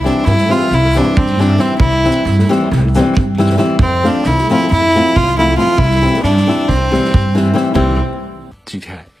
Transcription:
0.04 E3 G3 C4 D4 E4, snare
0.26 G2 E4, snare
0.38 snare
0.48 E3 G3 C4 E4 F4, snare
0.71 C2 E4, snare
0.95 E3 G3 C4 D4 E4, snare
1.17 G2 C4, kick
1.39 E3 G3 C4 D4 E4, snare
1.58 E3 G3 C4 E4, snare
1.79 C2 E4, kick
2.04 E3 G3 C4 E4, snare
2.25 G2, snare
2.39 snare
2.49 E3 G3 C4 E4, snare
2.71 C2, snare
2.95 E3 G3 C4 E4, snare
3.17 G2, kick
3.38 E3 G3 C4 E4, snare
3.50 snare
3.58 E3 G3 C4 E4, snare
3.79 F2 C4, kick
4.03 F3 A3 C4 F4, snare
4.08 D4
4.25 C2 E4, snare
4.38 snare
4.50 F3 A3 C4 E4 F4, snare
4.71 F2 E4, snare
4.95 F3 A3 C4 F4, snare
5.16 C2 F4, kick
5.37 F3 A3 C4 E4 F4, snare
5.49 snare
5.57 F3 A3 C4 F4, snare
5.78 C2 E4, kick
5.91 snare
6.02 E3 G3 C4 E4, snare
6.14 snare
6.23 G2 D4, snare
6.37 snare
6.47 E3 G3 C4 E4, snare
6.68 C2 C4, kick, snare
6.91 E3 G3 C4 E4, snare
7.05 snare
7.14 G2, kick
7.35 E3 G3 C4 E4, snare
7.54 E3 G3 C4 E4, snare
7.75 C2 E3 G3 C4 E4, kick

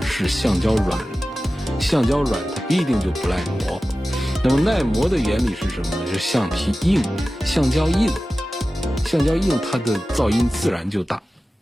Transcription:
Already playing: G4 F5 G5 C6
0.02 D2 D4, kick, snare, tambourine
0.10 cross-stick, closed hi-hat
0.24 C2 D4, kick, tambourine
0.32 D4 D#4, closed hi-hat
0.47 tambourine
0.55 closed hi-hat, tambourine
0.69 D5, tambourine
0.77 D#4 G4 A#4 D5 G5, kick, closed hi-hat
0.91 A#1 C5, closed hi-hat, tambourine
1.00 cross-stick, closed hi-hat
1.14 kick, tambourine
1.22 C5, closed hi-hat
1.36 C5, closed hi-hat, tambourine
1.44 G1, kick, closed hi-hat, tambourine
1.53 A#4
1.59 tambourine
1.67 C2 A#3 D4 F4 A4 C5, closed hi-hat
1.81 G1, kick, tambourine
1.89 cross-stick, closed hi-hat, tambourine
2.03 G1 D5, kick, tambourine
2.12 closed hi-hat
2.26 tambourine
2.34 C#4 F4 G#4 C5 D#5, closed hi-hat, tambourine
2.48 tambourine
2.56 snare, closed hi-hat
2.66 C5
2.71 closed hi-hat, tambourine
2.79 C#5, cross-stick, closed hi-hat
2.93 A#1 C#4 F4 G#4 C5 C#5 D#5, tambourine
3.01 D2 F4, closed hi-hat
3.15 G4, closed hi-hat, tambourine
3.23 D2 F4, kick, closed hi-hat, tambourine
3.38 F4, snare, tambourine
3.46 G2 F3 A3 C4 E4 G4, closed hi-hat
3.60 D2, kick, snare, tambourine
3.68 cross-stick, closed hi-hat, tambourine
3.82 C2, kick, tambourine
3.91 closed hi-hat
4.05 tambourine
4.13 C5, closed hi-hat, tambourine
4.27 tambourine
4.35 D#5, kick, closed hi-hat
4.49 A#1 D#4 G4 A#4 D5 D#5 F5, closed hi-hat, tambourine
4.58 D#5, cross-stick, closed hi-hat, tambourine
4.72 D#4 G4 A#4 D5 F5, kick, tambourine
4.80 G1, cross-stick, closed hi-hat
4.94 closed hi-hat, tambourine
5.02 G1 F4 F5, kick, closed hi-hat, tambourine
5.17 tambourine
5.25 C2 A#3 D4 F4 A4 C5, closed hi-hat
5.39 G1, kick, tambourine
5.47 cross-stick, closed hi-hat, tambourine
5.61 G1 D5, kick, tambourine
5.70 closed hi-hat
5.84 tambourine
5.92 C#4 F4 G#4 C5 D#5, closed hi-hat, tambourine
6.06 tambourine
6.14 snare, closed hi-hat
6.29 closed hi-hat, tambourine
6.37 C#5, cross-stick, closed hi-hat
6.51 A#1 C#4 F4 G#4 C5 C#5 D#5, tambourine
6.59 D2 F4, closed hi-hat
6.73 closed hi-hat, tambourine
6.78 C5
6.82 D2, kick, closed hi-hat, tambourine
6.96 snare, tambourine
7.04 G2 F3 A3 C4 E4 G4, closed hi-hat
7.18 D2 D4, kick, snare, tambourine
7.26 cross-stick, closed hi-hat, tambourine
7.41 C2 D4, kick, tambourine
7.49 D4, closed hi-hat
7.61 D#5, tambourine
7.71 closed hi-hat, tambourine
7.85 tambourine
7.94 D#4 G4 A#4 D5 G5, kick, closed hi-hat
8.08 A#1 C5, closed hi-hat, tambourine
8.16 cross-stick, closed hi-hat
8.30 kick, tambourine
8.38 C5, closed hi-hat
8.53 C5, closed hi-hat, tambourine
8.61 G1, kick, closed hi-hat, tambourine
8.70 A#4
8.75 tambourine
8.83 C2 A#3 D4 F4 A4 C5, closed hi-hat
8.97 G1, kick, tambourine
9.05 cross-stick, closed hi-hat, tambourine
9.20 G1 D5, kick, tambourine
9.28 closed hi-hat
9.42 tambourine
9.50 C#4 F4 G#4 C5 D#5, closed hi-hat, tambourine
9.65 tambourine
9.73 snare, closed hi-hat
9.87 closed hi-hat, tambourine
9.95 C#5, cross-stick, closed hi-hat
10.09 A#1 C#4 F4 G#4 C5 C#5 D#5, tambourine
10.17 D2 F4, closed hi-hat
10.32 G4 C5, closed hi-hat, tambourine
10.40 D2 F4, kick, closed hi-hat, tambourine
10.46 G5
10.54 F4, snare, tambourine
10.62 G2 F3 A3 C4 E4 G4, closed hi-hat

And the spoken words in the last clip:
是橡胶软，橡胶软它必定就不耐磨。那么耐磨的原理是什么呢？是橡皮硬，橡胶硬，橡胶硬它的噪音自然就大。